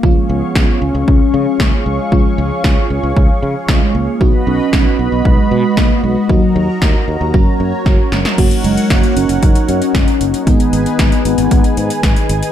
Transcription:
0.00 0.15 C#2 loud
0.00 2.08 F3 medium
0.00 2.08 G#3 medium
0.00 0.31 A#3 loud
0.00 2.08 C#4 medium
0.00 2.08 F4 medium
0.00 4.17 G#4 medium
0.00 4.17 C#5 medium
0.00 4.17 F5 medium
0.00 4.17 C#6 medium
0.00 kick medium
0.29 0.41 C#2 loud
0.29 0.81 B3 loud
0.55 0.67 C#2 loud
0.55 kick loud
0.55 snare loud
0.82 0.93 C#2 medium
0.82 1.62 C#4 loud
0.95 1.06 C#2 medium
1.08 1.19 C#2 medium
1.08 kick loud
1.34 1.45 C#3 medium
1.60 1.71 C#2 medium
1.60 1.88 A#3 loud
1.60 kick loud
1.60 snare loud
1.86 1.98 C#2 medium
1.86 2.64 G#3 medium
2.12 2.24 C#2 loud
2.12 4.17 F3 medium
2.12 4.17 G#3 medium
2.12 4.17 C#4 medium
2.12 4.17 F4 medium
2.12 kick loud
2.38 2.50 C#2 loud
2.64 2.76 C#2 loud
2.64 kick loud
2.64 snare loud
2.90 3.02 C#2 medium
3.03 3.15 C#2 medium
3.17 3.28 C#2 loud
3.17 kick loud
3.43 3.54 C#3 medium
3.68 3.80 C#2 loud
3.68 3.96 G#3 loud
3.68 kick loud
3.68 snare loud
3.95 4.06 C#2 loud
3.95 4.20 A#3 medium
4.21 4.32 B1 loud
4.21 6.25 F#3 medium
4.21 6.25 B3 medium
4.21 4.45 B3 loud
4.21 6.25 D#4 medium
4.21 6.25 F#4 medium
4.21 8.34 F#4 medium
4.21 6.27 B4 medium
4.21 7.31 D#5 medium
4.21 6.27 B5 medium
4.21 kick loud
4.47 4.58 B1 medium
4.47 5.01 C#4 loud
4.73 4.85 B1 loud
4.73 kick loud
4.73 snare loud
4.99 5.11 B1 medium
4.99 5.27 B3 loud
5.12 5.24 B1 medium
5.25 5.37 B1 loud
5.25 5.79 G#3 loud
5.25 kick loud
5.51 5.63 B2 medium
5.77 5.89 B1 medium
5.77 6.05 A#3 loud
5.77 kick loud
5.77 snare loud
6.03 6.15 B1 medium
6.03 6.29 G#3 medium
6.29 6.41 D#2 medium
6.29 7.32 F#3 medium
6.29 6.78 F#3 medium
6.29 7.32 A#3 medium
6.29 7.32 D#4 medium
6.29 7.32 F#4 medium
6.29 8.36 A#4 medium
6.29 8.36 A#5 medium
6.29 kick loud
6.56 6.67 D#2 loud
6.82 6.93 D#2 loud
6.82 kick loud
6.82 snare loud
7.08 7.19 D#2 medium
7.21 7.32 D#2 medium
7.34 7.46 F#1 loud
7.34 8.36 F#3 medium
7.34 8.36 A#3 medium
7.34 8.36 C#4 medium
7.34 8.36 F#4 medium
7.34 8.37 C#5 medium
7.34 kick loud
7.60 7.71 F#2 loud
7.86 7.98 F#1 loud
7.86 kick loud
7.86 snare medium
8.12 8.24 F#1 loud
8.12 snare medium
8.25 snare medium
8.38 8.50 F#1 loud
8.38 10.43 F#3 medium
8.38 10.43 A#3 medium
8.38 10.43 C#4 medium
8.38 12.52 D#4 medium
8.38 10.43 F#4 medium
8.38 10.45 A#4 medium
8.38 10.45 C#5 medium
8.38 10.45 F#5 medium
8.38 kick loud
8.38 closed hi-hat medium
8.38 crash medium
8.51 closed hi-hat medium
8.64 8.76 F#1 loud
8.64 8.89 G#3 medium
8.64 closed hi-hat medium
8.77 closed hi-hat soft
8.90 9.02 F#1 loud
8.90 9.18 A#3 loud
8.90 kick loud
8.90 snare loud
8.90 closed hi-hat medium
9.03 closed hi-hat soft
9.16 9.28 F#1 loud
9.16 9.44 C#4 loud
9.16 closed hi-hat medium
9.29 9.41 F#1 medium
9.29 closed hi-hat medium
9.43 9.54 F#1 loud
9.43 9.70 D#4 loud
9.43 kick loud
9.43 closed hi-hat medium
9.55 closed hi-hat medium
9.69 9.80 F#2 medium
9.69 10.46 C#4 loud
9.69 closed hi-hat medium
9.82 closed hi-hat medium
9.95 10.06 F#1 medium
9.95 kick loud
9.95 snare loud
9.95 closed hi-hat medium
10.08 closed hi-hat soft
10.21 10.32 F#1 medium
10.21 closed hi-hat medium
10.34 closed hi-hat medium
10.47 10.58 G#1 loud
10.47 12.52 D#3 medium
10.47 12.52 G#3 medium
10.47 12.52 B3 medium
10.47 11.21 B3 loud
10.47 12.52 D#4 medium
10.47 12.52 G#4 medium
10.47 12.52 B4 medium
10.47 12.52 G#5 medium
10.47 kick loud
10.47 closed hi-hat medium
10.60 closed hi-hat medium
10.73 10.85 G#1 loud
10.73 closed hi-hat medium
10.86 closed hi-hat soft
10.99 11.11 G#1 loud
10.99 kick loud
10.99 snare loud
10.99 closed hi-hat medium
11.12 closed hi-hat soft
11.25 11.37 G#1 medium
11.25 12.26 B3 loud
11.25 closed hi-hat medium
11.38 11.50 G#1 loud
11.38 closed hi-hat medium
11.51 11.63 G#1 loud
11.51 kick loud
11.51 closed hi-hat medium
11.64 closed hi-hat medium
11.77 11.89 G#2 medium
11.77 closed hi-hat medium
11.90 closed hi-hat medium
12.03 12.15 G#1 loud
12.03 kick loud
12.03 snare loud
12.03 closed hi-hat medium
12.16 closed hi-hat soft
12.29 12.41 G#1 loud
12.29 closed hi-hat medium
12.43 closed hi-hat medium

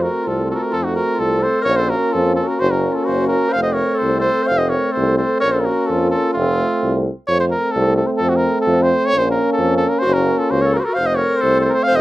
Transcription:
0.00 1.67 A3 medium
0.00 1.69 C4 medium
0.00 0.24 F#4 medium
0.00 0.29 A#4 medium
0.23 0.44 F4 medium
0.27 0.53 C2 medium
0.27 0.50 A4 medium
0.45 0.53 F4 medium
0.51 0.61 F4 medium
0.51 0.55 F#4 medium
0.51 0.56 A4 medium
0.51 0.57 A#4 medium
0.56 0.62 A4 medium
0.60 0.71 F#4 medium
0.60 0.74 A#4 medium
0.70 0.85 F4 medium
0.70 0.85 A4 loud
0.74 1.00 F2 medium
0.83 0.94 D#4 medium
0.83 0.95 F#4 medium
0.94 1.16 F#4 medium
0.94 1.21 A#4 medium
1.15 1.42 F4 medium
1.19 1.46 C2 medium
1.19 1.44 A4 medium
1.40 1.61 A4 medium
1.40 1.63 C5 medium
1.62 2.61 A#3 medium
1.62 1.80 A#4 loud
1.62 1.77 C#5 loud
1.66 1.92 A#1 loud
1.66 2.61 C#4 medium
1.76 1.90 A4 medium
1.76 1.91 C5 medium
1.89 2.12 F#4 medium
1.89 2.14 A#4 medium
2.10 2.34 F4 medium
2.10 2.35 A4 medium
2.15 2.41 F2 medium
2.34 2.45 F4 medium
2.34 2.49 A4 medium
2.43 2.56 F#4 medium
2.47 2.61 A#4 medium
2.56 2.69 F#4 medium
2.56 2.72 C5 loud
2.60 2.87 F#1 loud
2.60 3.59 A#3 medium
2.60 3.59 C#4 medium
2.69 2.94 F#4 medium
2.69 2.97 A#4 medium
2.92 3.05 F4 medium
2.92 3.07 A4 medium
3.03 3.28 F#4 medium
3.03 3.27 C5 medium
3.08 3.34 F#1 medium
3.28 3.51 F#4 medium
3.28 3.54 A#4 medium
3.49 3.62 C5 loud
3.49 3.62 F5 loud
3.55 3.81 F1 medium
3.55 5.46 A3 medium
3.55 5.45 C4 medium
3.63 3.74 C5 medium
3.63 3.76 D#5 medium
3.73 3.96 A#4 medium
3.73 3.99 C#5 medium
3.94 4.18 A4 medium
3.94 4.20 C5 medium
4.02 4.28 C2 medium
4.19 4.44 A4 medium
4.19 4.49 C5 medium
4.43 4.56 C5 loud
4.47 4.75 F1 loud
4.47 4.59 F5 loud
4.56 4.71 C5 medium
4.56 4.71 D#5 medium
4.69 4.93 A#4 medium
4.69 4.94 C#5 medium
4.91 5.17 A4 medium
4.91 5.17 C5 medium
4.97 5.23 C2 loud
5.17 5.39 A4 medium
5.17 5.40 C5 medium
5.40 5.68 A#1 medium
5.40 5.55 A#4 loud
5.40 5.53 C#5 loud
5.44 6.36 A#3 medium
5.44 6.39 C#4 medium
5.52 5.67 A4 medium
5.52 5.62 C5 medium
5.60 5.88 A#4 medium
5.66 5.92 F#4 medium
5.86 6.15 F2 medium
5.86 6.10 A4 medium
5.90 6.11 F4 medium
6.10 6.34 F4 medium
6.10 6.33 A4 medium
6.33 6.62 F1 loud
6.33 7.10 A3 medium
6.33 7.00 F4 loud
6.38 7.11 C4 medium
6.38 7.04 C4 medium
6.83 7.08 C2 medium
7.27 7.54 F2 medium
7.27 9.16 A3 medium
7.27 9.16 C4 medium
7.27 7.39 C#5 loud
7.40 7.45 C5 medium
7.51 7.73 A#4 medium
7.71 7.96 A4 medium
7.76 8.01 C2 loud
7.96 8.08 A4 medium
8.07 8.08 C5 medium
8.17 8.30 A4 loud
8.21 8.46 F2 medium
8.29 8.38 F#4 medium
8.36 8.60 A#4 medium
8.61 8.84 A4 medium
8.66 8.92 F2 loud
8.83 9.07 C5 medium
9.06 9.20 C#5 loud
9.13 9.39 A#1 medium
9.13 10.06 A#3 medium
9.13 10.06 C#4 medium
9.18 9.30 C5 medium
9.30 9.52 A#4 medium
9.52 9.77 A4 medium
9.58 9.84 F2 loud
9.77 9.90 A4 medium
9.88 10.00 A#4 medium
9.99 10.13 F#4 loud
9.99 10.15 C5 loud
10.05 10.30 F#1 loud
10.05 10.78 C#4 medium
10.09 10.80 A#3 medium
10.13 10.41 F#4 medium
10.13 10.40 A#4 medium
10.38 10.51 F4 medium
10.38 10.52 A4 medium
10.49 10.77 C#2 loud
10.49 10.63 F#4 medium
10.49 10.63 C5 medium
10.61 10.67 A#4 medium
10.61 10.75 C#5 medium
10.66 10.79 A4 medium
10.74 10.87 F#4 medium
10.74 10.81 A#4 medium
10.80 10.95 A#4 medium
10.80 10.85 C5 medium
10.86 10.97 F#4 medium
10.86 10.90 A4 medium
10.94 11.23 F1 medium
10.94 11.10 C5 loud
10.94 11.08 F5 loud
10.98 12.01 A3 medium
10.98 12.01 C4 medium
11.06 11.19 C5 medium
11.06 11.16 D#5 medium
11.15 11.42 A#4 loud
11.15 11.38 C#5 medium
11.36 11.60 C5 loud
11.41 11.68 C2 loud
11.41 11.64 A4 loud
11.61 11.71 C5 medium
11.65 11.73 A4 medium
11.69 11.73 A#4 medium
11.69 11.85 C5 loud
11.73 11.76 A4 medium
11.83 11.97 F5 loud
11.87 12.01 F1 medium
11.87 12.00 C5 loud
11.95 12.01 D#5 loud

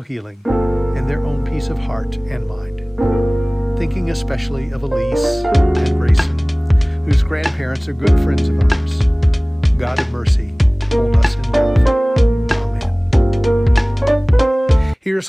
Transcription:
0.45 2.96 A#3 medium
0.45 2.97 C4 medium
0.49 2.98 G1 medium
0.49 2.98 F4 medium
0.49 2.99 A4 medium
2.98 5.49 A#3 medium
2.98 5.50 C4 medium
3.02 5.51 G1 medium
3.02 4.57 F4 medium
3.02 3.12 A4 medium
3.12 4.62 A#4 medium
4.91 5.11 C5 medium
5.12 5.23 D4 medium
5.12 5.22 A#4 medium
5.23 5.43 F4 medium
5.23 5.43 D5 medium
5.44 5.74 A4 soft
5.44 5.74 F5 medium
5.51 8.03 D#2 medium
5.51 8.02 G#3 medium
5.51 8.03 C#4 medium
5.51 kick medium
5.51 closed hi-hat medium
5.56 8.04 F4 medium
5.56 8.05 F#4 medium
5.75 cross-stick soft
5.75 closed hi-hat soft
5.86 closed hi-hat medium
6.08 kick medium
6.18 cross-stick medium
6.18 closed hi-hat medium
6.39 closed hi-hat soft
6.49 closed hi-hat medium
6.70 kick medium
6.81 closed hi-hat medium
7.11 kick medium
7.11 closed hi-hat medium
7.44 cross-stick medium
7.44 closed hi-hat medium
7.75 closed hi-hat medium
8.04 10.56 D#2 medium
8.04 10.54 G#3 medium
8.04 10.55 C#4 medium
8.04 kick loud
8.04 closed hi-hat medium
8.09 10.57 F4 medium
8.09 10.58 G#4 medium
8.38 closed hi-hat medium
8.61 kick medium
8.70 cross-stick medium
8.70 closed hi-hat medium
8.91 closed hi-hat soft
9.01 kick medium
9.01 closed hi-hat medium
9.23 kick medium
9.23 closed hi-hat soft
9.34 closed hi-hat medium
9.63 kick medium
9.63 closed hi-hat medium
9.87 cross-stick soft
9.96 cross-stick medium
9.96 closed hi-hat medium
10.27 kick medium
10.27 closed hi-hat medium
10.60 11.71 G1 medium
10.60 kick loud
10.60 closed hi-hat medium
10.81 cross-stick soft
10.81 closed hi-hat soft
10.91 11.51 A#3 medium
10.91 11.50 A#4 medium
10.91 closed hi-hat medium
11.14 kick medium
11.23 cross-stick loud
11.23 closed hi-hat medium
11.44 closed hi-hat soft
11.53 12.17 A#3 soft
11.53 11.86 C4 soft
11.53 11.85 D4 medium
11.53 13.12 F4 medium
11.53 14.03 A4 medium
11.53 11.87 D5 medium
11.53 closed hi-hat medium
11.76 11.85 A#1 medium
11.76 kick medium
11.85 12.16 C4 medium
11.85 12.15 C5 medium
11.85 closed hi-hat medium
12.16 12.44 A1 medium
12.16 12.77 A#3 medium
12.16 12.76 A#4 medium
12.16 kick medium
12.16 closed hi-hat medium
12.49 12.77 G1 medium
12.49 cross-stick medium
12.49 closed hi-hat medium
12.81 13.09 F1 medium
12.81 closed hi-hat medium
13.12 14.24 G1 medium
13.12 14.03 G3 medium
13.12 13.44 A#3 soft
13.12 14.04 C4 soft
13.12 14.04 F4 medium
13.12 kick loud
13.12 closed hi-hat medium
13.33 closed hi-hat soft
13.44 13.99 A#3 medium
13.44 13.98 A#4 medium
13.44 closed hi-hat medium
13.67 kick medium
13.76 cross-stick medium
13.76 closed hi-hat medium
13.97 closed hi-hat soft
14.02 14.07 C#5 medium
14.07 14.15 D4 medium
14.07 14.13 D5 medium
14.07 closed hi-hat medium
14.29 14.38 A1 medium
14.29 14.38 B4 medium
14.29 kick medium
14.39 14.69 C4 medium
14.39 14.71 C5 medium
14.39 closed hi-hat medium
14.69 14.94 D2 medium
14.69 14.94 A3 medium
14.69 14.94 A4 medium
14.69 kick medium
14.69 closed hi-hat medium

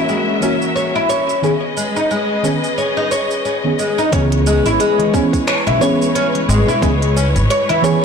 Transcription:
0.00 0.38 E3 medium
0.00 0.38 A#3 medium
0.00 0.39 C#4 medium
0.00 4.09 C#4 medium
0.00 0.39 F#4 medium
0.00 1.41 F#4 medium
0.00 1.41 A#4 medium
0.00 1.41 E5 medium
0.09 0.41 G#3 medium
0.09 cabasa soft
0.40 1.39 E3 medium
0.40 1.39 A#3 medium
0.40 0.53 C#4 medium
0.40 1.40 C#4 medium
0.40 1.41 F#4 medium
0.40 cabasa medium
0.62 cabasa soft
0.76 0.94 C#5 medium
0.76 cabasa soft
0.95 1.09 E4 medium
1.09 1.42 C#5 loud
1.09 cabasa medium
1.29 cabasa soft
1.42 1.53 D#3 medium
1.42 1.53 B3 medium
1.42 1.54 C#4 medium
1.42 1.53 C#4 medium
1.42 4.09 G#4 medium
1.42 1.54 G#4 medium
1.42 4.09 B4 medium
1.42 4.10 D#5 medium
1.42 cabasa soft
1.77 1.95 G#3 medium
1.77 cabasa medium
1.96 2.09 D#4 medium
1.96 cabasa soft
2.11 2.43 G#3 medium
2.11 cabasa soft
2.43 2.60 D#3 medium
2.43 2.60 B3 medium
2.43 2.60 C#4 medium
2.43 2.55 C#4 medium
2.43 2.61 G#4 loud
2.43 cabasa medium
2.64 cabasa soft
2.78 2.96 C#5 medium
2.78 cabasa soft
2.97 3.11 D#4 medium
3.11 3.44 C#5 medium
3.11 cabasa medium
3.31 cabasa soft
3.45 3.56 C#4 medium
3.45 cabasa soft
3.64 3.72 D#3 medium
3.64 3.72 B3 medium
3.64 3.73 C#4 medium
3.64 3.73 G#4 medium
3.79 3.98 G#3 medium
3.79 cabasa medium
3.98 4.11 D#4 medium
3.98 cabasa soft
4.11 4.66 C#2 loud
4.11 5.10 E3 medium
4.11 8.05 G#3 medium
4.11 5.10 B3 medium
4.11 4.24 C#4 medium
4.11 5.11 C#4 medium
4.11 8.05 E4 medium
4.11 5.12 G#4 medium
4.11 8.05 B4 medium
4.11 8.05 C#5 medium
4.11 kick loud
4.11 closed hi-hat medium
4.11 muted conga soft
4.11 cabasa soft
4.32 closed hi-hat soft
4.47 4.65 G#3 medium
4.47 cabasa medium
4.66 4.76 G#1 medium
4.66 4.79 E4 medium
4.66 closed hi-hat soft
4.66 muted conga medium
4.66 cabasa soft
4.80 5.12 G#3 medium
4.80 closed hi-hat medium
4.80 cabasa soft
4.99 closed hi-hat soft
4.99 high conga medium
5.13 5.78 E3 medium
5.13 5.78 B3 medium
5.13 5.25 C#4 medium
5.13 5.78 C#4 medium
5.13 5.79 G#4 medium
5.13 kick loud
5.13 high conga medium
5.13 cabasa medium
5.33 kick medium
5.33 closed hi-hat soft
5.33 cabasa soft
5.47 5.66 C#5 medium
5.47 finger snap medium
5.47 closed hi-hat medium
5.47 cabasa soft
5.67 5.77 B1 medium
5.67 5.81 E4 loud
5.67 closed hi-hat soft
5.79 6.78 E3 medium
5.79 6.79 B3 medium
5.79 6.79 C#4 medium
5.79 6.14 C#5 loud
5.79 cabasa medium
5.83 6.80 G#4 loud
6.02 cabasa soft
6.15 6.26 C#4 medium
6.15 closed hi-hat medium
6.15 cabasa soft
6.35 closed hi-hat soft
6.35 muted conga soft
6.49 6.62 G#1 loud
6.49 6.67 G#3 medium
6.49 cabasa medium
6.67 6.81 E4 medium
6.67 low conga medium
6.67 cabasa soft
6.81 7.37 C#2 medium
6.81 6.92 E3 medium
6.81 7.15 G#3 medium
6.81 6.92 B3 medium
6.81 6.93 C#4 medium
6.81 6.93 G#4 loud
6.81 kick loud
6.81 closed hi-hat medium
6.81 muted conga medium
6.81 cabasa soft
7.02 closed hi-hat soft
7.16 7.27 C#4 medium
7.16 cabasa medium
7.36 7.45 G#1 medium
7.36 closed hi-hat soft
7.36 muted conga soft
7.36 cabasa soft
7.50 7.69 C#5 loud
7.50 closed hi-hat medium
7.50 cabasa soft
7.69 7.83 E4 loud
7.69 closed hi-hat soft
7.69 high conga medium
7.82 7.99 E3 medium
7.82 7.99 B3 medium
7.82 7.99 C#4 medium
7.82 8.00 G#4 loud
7.82 8.05 C#5 medium
7.82 high conga medium
7.82 cabasa medium

